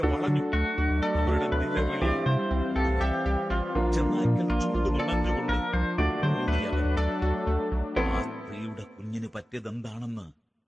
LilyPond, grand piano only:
\new Staff \with { instrumentName = "Grand piano" } { \time 4/4 \key d \mixolydian \tempo 4 = 121 <d' fis' a'>2~ <d' fis' a'>8 <d' fis' a'>4. | <c' e' g'>2.~ <c' e' g'>8 <bes d' f'>8~ | <bes d' f'>2.~ <bes d' f'>8 r8 | <a d' fis'>1 |
<b c' a'>8 r2. r8 | }